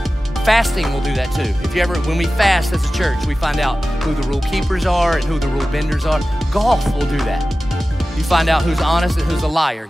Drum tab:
CC |----------------|----------------|----------------|x---------------|
HH |x-xxx-x-x-xxxxo-|x-xxx-x-x-xxxxo-|x-xxx-x-x-xxxxo-|x-xxx-x-x-xxxxo-|
CP |--------x-------|--------x-------|--------x-------|--------x-------|
BD |o----------o--o-|o----------o--o-|o----------o--o-|o----------o--o-|

CC |x---------------|x---------------|
HH |x-xxx-x-x-xxxxo-|x-xxx-x-x-xxxxo-|
CP |--------x-------|--------x-------|
BD |o----------o--o-|o----------o--o-|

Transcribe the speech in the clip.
Fasting will do that too. If you ever, when we fast as a church, we find out who the rule keepers are and who the rule benders are. Golf will do that. You find out who's honest and who's a liar.